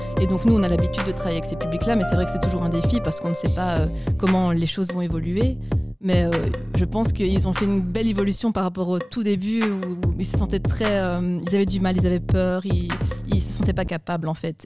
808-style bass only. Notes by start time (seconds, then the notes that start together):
Already playing: D1
0.17 D#1
0.48 D#1
0.68 D#2
0.78 D#1
1.81 D#1
2.12 D#1
2.33 F1
2.43 D#1
2.84 D#1
3.46 D1
3.76 A1
3.97 D#1
4.07 D1
5.10 D1
5.31 C1
5.41 D1
5.72 D1
6.13 D1
6.43 D1
6.74 D#1
7.05 D#1
7.26 D#2
7.36 D#1
10.03 D1
10.34 A1
10.55 D#1
10.65 D1
11.68 D1
11.88 C1
11.98 D1
12.29 D1
12.70 D1
13.01 D1
13.32 D#1
13.63 D#1
13.83 D#2